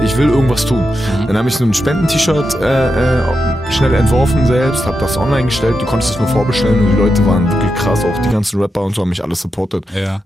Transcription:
pipe organ
Already playing: A1 A2 E4 A4
0.20 D4
0.38 C#4
0.55 D4
0.71 E4
1.05 F4
1.36 G4
1.70 F1 F2 D4
1.87 G1 G2 F5
2.02 A1 A2 E4 E5
2.18 G1 G2
2.35 A1 A2 F4 D5
2.51 F1 F2
2.66 E1 E2 G4 E5
3.00 F5
3.15 D5
3.32 E5
3.64 C#1 C#2 E4 A5
3.97 G5
4.13 F5
4.28 E5
4.60 D1 D2 F4 D5
4.76 E1 E2
4.91 F1 F2 G4
5.06 G1 G2
5.23 A1 A2 F4
5.39 A#1 A#2
5.53 A1 A2 E4 C5
5.69 C4 D5
5.84 B1 B2 B3 E5
6.01 D5
6.17 C2 C3 A3 E5
6.34 C5
6.49 G#1 G#2 B3 B4
6.83 C4
6.98 A3
7.15 B3
7.45 G#1 G#2 E4 G#4
7.78 A1 A2 D4
7.95 C4
8.11 B1 B2 B3

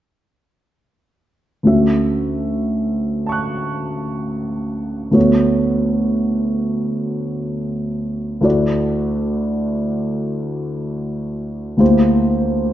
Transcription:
grand piano
1.63 D2 A3 C#4 F#4 E5
3.26 A5 C#6
3.32 F#6
5.11 D2 A3 B3 F#4 C#5
8.41 D2 A3 E4 F#4 D5
11.77 D2 A#3 E4 G4 C5

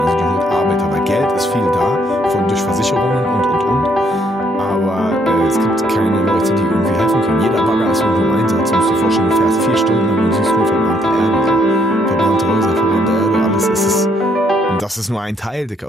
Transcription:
grand piano
Already playing: G3 B3 D4 G4 B4
0.07 G4
0.22 B3
0.37 D4
0.51 G4
0.65 G3
0.94 B3
1.09 D4
1.23 G4
1.37 B4
1.52 B3
1.66 B4
1.81 G4
1.95 B3
2.09 D4
2.24 G4
2.39 G3
2.68 B3
2.82 D4
2.96 G4
3.11 B4
3.25 B3
3.39 B4
3.53 G4
3.68 B3
3.83 D4
3.96 G4
4.11 G3
4.40 B3
4.54 D4
4.69 G3
4.98 A3
5.12 C4
5.26 E4
5.41 G4
5.55 A3
5.70 G4
5.84 E4
5.99 A3
6.13 C4
6.27 E4
6.42 G3
6.71 A3
6.85 C4
6.99 E4
7.14 G4
7.29 A3
7.43 G4
7.57 E4
7.72 A3
7.86 C4
8.01 E4
8.15 G3
8.44 A3
8.59 C4
8.73 E4
8.88 G4
9.02 A3
9.16 G4
9.31 E4
9.45 A3
9.59 C4
9.74 E4
9.88 G3
10.17 A3
10.32 C4
10.46 E4
10.60 G4
10.75 A3
10.90 G4
11.04 E4
11.19 A3
11.33 C4
11.47 E4
11.62 G3
11.90 A3
12.05 C4
12.19 E4
12.34 G4
12.48 A3
12.63 G4
12.77 E4
12.91 A3
13.05 A3
13.20 E4
13.34 A3
13.48 G3
13.63 A4
13.77 G3
13.91 G3
14.20 B3
14.35 D5
14.49 G4
14.64 B4

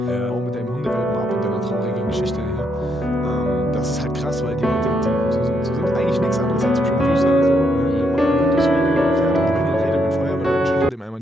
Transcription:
grand piano
Already playing: B2 B3 F#4
0.07 B4 D5
0.27 F#3
0.67 F#4
0.86 A3 B4 D5
1.09 F#3
1.29 G3
1.52 F#4
1.71 B4 D5
1.92 F#3
2.07 D2
2.11 F#3
2.34 F#4
2.57 B4 D5
2.81 D3
3.02 B3
3.25 F#4
3.46 B4 D5
3.66 D3
4.05 F#4
4.26 B4 D5
4.45 D3
4.63 E2 A3
4.85 G4
5.04 B4 C#5
5.24 B2
5.63 G4
5.82 G3 B4 C#5
6.03 B2
6.22 A3
6.41 G4
6.61 B3 B4 C#5
6.81 B2
6.98 E2 C#4
7.20 F#4
7.41 A#4 C#5
7.61 E3
8.01 F#4
8.18 D4 A#4 C#5
8.40 E3
8.57 E4
8.80 F#4
8.96 D4 A#4 C#5
9.18 E3
9.31 F#2 E4
9.54 F#4
9.73 A4 C#5
9.93 C#3
10.29 F#4
10.44 F#4 A4 C#5
10.64 C#3
10.82 E2 G#4

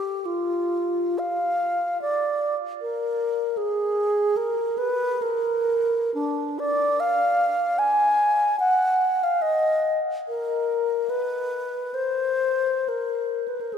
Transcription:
alto flute
Already playing: G4
0.25 F4
1.18 F5
2.02 D5
2.81 A#4
3.57 G#4
4.37 A#4
4.78 B4
5.22 A#4
6.14 D4
6.59 D5
7.00 F5
7.79 G#5
8.59 F#5
9.23 F5
9.42 D#5
10.28 A#4
11.10 B4
11.94 C5
12.88 A#4
13.48 B4
13.61 A#4
13.73 G#4

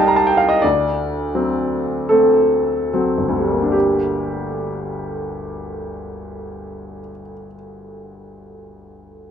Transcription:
grand piano
Already playing: C2 G3 D#4 D#5 F5 G5 A5
0.08 A#5
0.16 A5
0.27 G5
0.37 F5
0.49 D#5
0.62 D2 D5
1.35 F#3 C4
2.09 A3 C4 A4
2.94 F#3 C4
3.17 G1
3.28 D2
3.40 G3
3.51 A#3
3.62 D4
3.72 G4

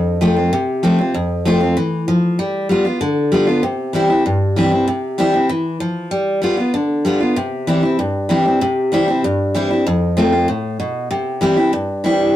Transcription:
steel-string acoustic guitar
Already playing: F2
0.21 F3 A3 C4 F4
0.36 C4 F4
0.53 C3
0.83 F3 A3 C4 F4
0.98 C4 F4
1.14 F2
1.45 F3 A3 C4 F4
1.61 C4 F4
1.77 E3
2.08 F3
2.39 G3
2.69 G3 B3 F4
2.85 B3 F4
3.01 D3
3.32 G3 B3 F4
3.47 B3 F4
3.63 C3
3.93 E3 G3 C4 E4
4.10 C4 E4
4.26 G2
4.56 E3 G3 C4 E4
4.72 C4 E4
4.88 C3
5.18 E3 G3 C4 E4
5.34 C4 E4
5.49 E3
5.80 F3
6.11 G3
6.42 G3 B3 F4
6.57 B3 F4
6.74 D3
7.05 G3 B3 F4
7.20 B3 F4
7.36 C3
7.67 E3 G3 C4 E4
7.83 C4 E4
7.99 G2
8.29 E3 G3 C4 E4
8.45 C4 E4
8.61 C3
8.92 E3 G3 C4 E4
9.08 C4 E4
9.24 G2
9.54 E3 G3 C4 E4
9.71 C4 E4
9.87 F2
10.17 F3 A3 C4 F4
10.32 C4 F4
10.48 A2
10.80 B2
11.11 C3
11.41 E3 G3 C4 E4
11.57 C4 E4
11.73 G2
12.04 E3 G3 C4 E4

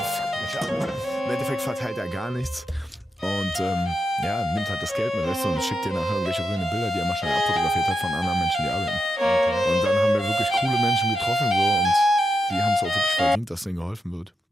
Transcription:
violin
0.00 F5
0.33 D#5
0.68 C#5
0.86 C5
1.03 C4 C#5
1.78 C5
3.20 D#5
3.54 F5
3.88 G5
4.23 F5
4.57 D#5
4.91 C#5
5.24 C4 C5
5.58 A#4
5.91 C5
6.26 E5
6.58 F5
7.24 G#4 D#5
7.57 G5
7.90 G#5
8.22 G5
8.55 F5
8.87 D#5
9.19 A#3 C#5
9.53 C5
9.86 C#5
10.20 F5
10.51 G5
10.57 F5
10.65 G5
11.17 F5
11.51 G5
11.84 G#5
12.18 G5
12.52 F5
12.86 D#5
13.18 C#4 F5

